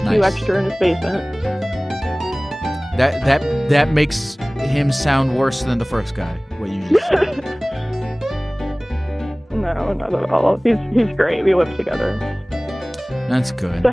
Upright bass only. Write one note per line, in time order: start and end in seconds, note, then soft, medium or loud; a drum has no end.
0.00 0.23 F1 medium
0.23 0.52 A1 medium
0.53 0.69 C2 medium
0.71 muted upright bass stroke soft
0.83 1.12 E2 loud
1.13 1.41 D2 medium
1.42 1.71 G2 medium
1.73 2.01 F#2 medium
2.02 2.31 E2 medium
2.32 2.48 D2 medium
2.61 2.90 E2 medium
2.91 3.20 F2 medium
3.22 3.50 D2 loud
3.51 3.80 C2 medium
3.81 4.10 G1 medium
4.10 4.27 A1 medium
4.29 muted upright bass stroke soft
4.41 4.70 A#1 loud
4.71 4.95 C2 medium
5.01 5.26 D2 medium
5.31 5.56 C2 medium
5.60 5.86 B1 medium
5.91 6.39 A1 medium
6.50 6.98 E2 medium
7.11 7.59 D2 medium
7.71 8.19 A1 medium
8.31 8.79 G1 medium
8.91 9.38 D2 medium
9.50 9.98 F1 medium
10.10 10.58 C2 medium
10.70 11.18 F#1 medium
11.29 11.77 D2 medium
11.89 12.37 G1 medium
12.48 12.97 D2 medium
13.09 13.57 C2 medium
13.69 13.88 G1 medium